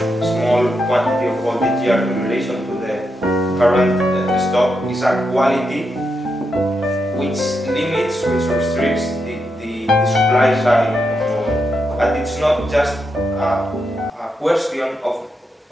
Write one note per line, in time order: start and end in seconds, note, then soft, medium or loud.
0.00 1.56 A2 medium
0.00 0.75 E4 soft
0.00 0.22 A4 soft
0.00 0.19 C5 medium
0.21 1.30 E3 soft
0.21 1.03 A4 medium
0.21 1.02 C5 medium
0.21 0.74 E5 medium
0.50 1.57 A3 soft
0.79 1.07 G5 medium
1.06 1.59 C4 medium
1.06 1.58 C5 medium
1.06 1.57 E5 medium
1.06 1.62 A5 medium
1.60 3.18 C3 medium
1.60 2.66 D5 medium
1.60 2.65 E5 medium
1.60 2.65 G5 medium
1.86 2.91 G3 soft
2.15 3.19 E4 medium
2.69 3.21 G4 medium
3.21 4.79 F#2 medium
3.21 3.99 C#4 medium
3.21 3.99 F#4 medium
3.21 3.77 A#4 medium
3.49 4.53 C#3 medium
3.74 4.80 F#3 medium
3.74 3.91 D#5 medium
3.93 4.00 D#5 medium
4.00 4.27 C#5 medium
4.28 4.82 A#3 medium
4.28 6.22 A#4 medium
4.28 6.21 C#5 medium
4.28 5.94 F#5 medium
4.82 5.92 B2 medium
5.10 5.93 F#3 soft
5.10 5.36 B4 medium
5.38 5.94 B3 soft
5.38 5.91 D#5 medium
5.96 6.53 D3 medium
5.96 6.23 F#5 medium
6.25 6.54 A3 soft
6.25 6.53 G5 soft
6.53 8.21 G2 medium
6.53 7.37 B4 medium
6.53 6.84 E5 medium
6.82 7.41 D5 medium
7.13 8.22 G3 soft
7.13 8.22 B3 soft
7.13 8.22 F#4 soft
7.39 7.66 C5 medium
7.68 7.97 B4 medium
7.95 8.22 A4 medium
8.23 9.85 E2 medium
8.23 8.80 G#4 medium
8.23 8.53 B4 medium
8.50 8.80 D5 medium
8.79 9.85 G#3 soft
8.79 9.85 B3 soft
8.79 9.85 E4 soft
8.79 9.58 G#4 medium
8.79 9.57 E5 medium
9.88 11.44 A2 medium
9.88 10.65 C5 medium
9.88 10.16 G5 loud
10.15 10.65 F#5 loud
10.41 11.45 A3 soft
10.41 11.45 C4 soft
10.41 11.45 G4 soft
10.69 10.96 E5 medium
10.94 11.22 D5 medium
11.20 11.48 C5 medium
11.46 12.55 D2 medium
11.46 12.01 B4 medium
11.46 11.75 D5 medium
11.73 11.99 E5 medium
12.00 12.57 B3 soft
12.00 12.57 D4 soft
12.00 12.57 G4 soft
12.00 12.84 B4 soft
12.00 12.82 F#5 medium
12.58 13.15 D2 medium
13.15 14.10 G2 medium
13.15 13.98 B4 soft
13.15 13.45 D5 medium
13.42 14.02 E5 medium
13.72 14.10 A3 soft
13.72 14.10 B3 soft
13.72 14.10 G4 soft
13.98 14.10 F#5 medium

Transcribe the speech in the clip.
small quantity of gold each year in relation to the current uh, stock, is a quality which limits, which restricts the, the, the supply side of gold. But it's not just a, a question of